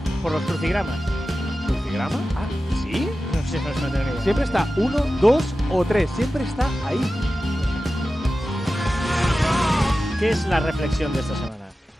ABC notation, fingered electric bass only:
X:1
M:4/4
L:1/8
Q:1/4=146
K:Cm
V:1 name="Fingered electric bass" clef=bass
C,, G,, G,, E,, E,,2 E,,2 | C,, G,, G,, E,, E,,2 E,,2 | F,,, C,, C,, A,,, A,,,2 A,,,2 | F,,, C,, C,, A,,, A,,,2 A,,,2 |
C,, G,, G,, E,, E,,2 E,,2 | C,, G,, G,, E,, E,,2 B,,,2 | A,,, E,, E,, C,, C,,2 C,,2 |]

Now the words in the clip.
Por los crucigramas. ¿Crucigrama? Ah, ¿sí? No sé, no, no tengo ni idea. Siempre está 1, 2 o 3. Siempre está ahí. No sé. ¿Qué es la reflexión de esta semana?